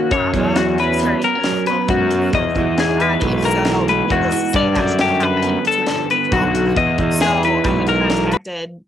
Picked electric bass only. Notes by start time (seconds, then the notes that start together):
0.12 F#2
0.34 E2
1.89 F#2
2.34 E2
2.56 E2
3.22 B1
4.11 E2
4.54 G2
4.77 F#2
6.33 B1
6.77 E2
6.99 E2
7.64 B1